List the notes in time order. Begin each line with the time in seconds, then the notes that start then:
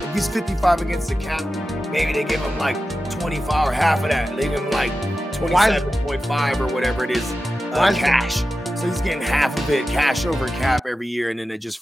Already playing: G#3 A#3 F4
0.02 D#4, closed hi-hat
0.17 G#1 G#4, closed hi-hat
0.32 A#4, closed hi-hat
0.47 G#1 A#3, kick, closed hi-hat
0.63 D#4, closed hi-hat
0.78 G#1 G#4, closed hi-hat
0.93 A#4, closed hi-hat
1.08 G1 F3 G3 A#3 D#4 F4 G4 A#4, kick, closed hi-hat
1.23 G4, closed hi-hat
1.38 G2 F4, closed hi-hat
1.54 A#3 D#4 F4 G4, closed hi-hat
1.69 G1 A#3, closed hi-hat
1.84 D#4, closed hi-hat
1.99 G1 A#3 D#4 F4 G4, closed hi-hat
2.14 G4, closed hi-hat
2.29 G1 A#3, snare, closed hi-hat
2.44 A#3 D#4 F4 G4, closed hi-hat
2.60 G2 F4, closed hi-hat
2.75 A#3 D#4 F4 G4, closed hi-hat
2.90 G1 A#4, closed hi-hat
3.05 A#3 D#4 F4 G4, closed hi-hat
3.20 G1 F4, closed hi-hat
3.35 D#4, closed hi-hat
3.50 G1 A#3 D#4 F4 G4 D5, kick, closed hi-hat
3.66 D#4, closed hi-hat
3.81 G2 F4, closed hi-hat
3.96 A#3 D#4 F4 G4, closed hi-hat
4.11 G1 A#3, kick, closed hi-hat
4.26 D#4, closed hi-hat
4.41 G1 A#3 D#4 F4 G4, closed hi-hat
4.56 G4, closed hi-hat
4.71 G1 A#4, snare, closed hi-hat
4.87 A#3 D#4 F4 G4, closed hi-hat
5.02 G2 F4, closed hi-hat
5.17 A#3 D#4 F4 G4, closed hi-hat
5.32 G1 A#3, closed hi-hat
5.47 A#3 D#4 F4 G4, closed hi-hat
5.62 G1 F4, closed hi-hat
5.78 G4, closed hi-hat
5.93 A#1 F3 A#3 D4 F4 A#4, kick, closed hi-hat
6.08 D4, closed hi-hat
6.23 A#2 F4, closed hi-hat
6.38 A#3 D4 F4 A#4, closed hi-hat
6.53 A#1 D5, closed hi-hat
6.68 A#4, closed hi-hat
6.83 A#1 A#3 D4 F4 A#4, snare, closed hi-hat
6.99 D4, closed hi-hat
7.14 A#1 A#3, snare, closed hi-hat
7.29 A#3 D4 F4 A#4, closed hi-hat
7.44 A#2 F4, closed hi-hat
7.59 A#3 D4 F4 A#4, closed hi-hat
7.75 A#1 A#3, closed hi-hat
7.90 A#3 D4 F4 A#4, closed hi-hat
8.05 A#1 F4, closed hi-hat
8.20 A#4, closed hi-hat
8.35 A#1 A#3 D4 F4 A#4 D5, kick, closed hi-hat
8.51 A#4, closed hi-hat
8.66 A#2 F4, closed hi-hat
8.81 A#3 D4 F4 A#4, closed hi-hat
8.96 A#1 A#3, kick, closed hi-hat
9.11 D4, closed hi-hat
9.26 A#1 A#3 D4 F4 A#4, closed hi-hat
9.41 A#4, closed hi-hat
9.56 A#1 A#3, snare, closed hi-hat
9.71 A#3 D4 F4 A#4, closed hi-hat
9.87 A#1 A#3 D4 F4 A#4, closed hi-hat
10.02 A#4, closed hi-hat
10.17 A#1 D5, kick, closed hi-hat, high tom
10.32 A#3 D4 F4 A#4 C5, closed hi-hat, high tom
10.47 A#1 F4, closed hi-hat
10.63 D4, closed hi-hat, mid tom